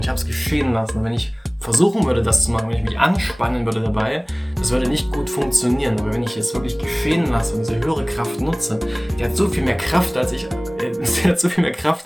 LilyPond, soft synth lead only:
\new Staff \with { instrumentName = "Soft synth lead" } { \time 4/4 \key dis \minor \tempo 4 = 106 r1 | r1 | fis'2 gis'8.~ gis'32 b'32 ais'4 | gis'4 ais'4 gis'4 ais'4 |
fis'4 gis'8 ais'4. ais'4 | }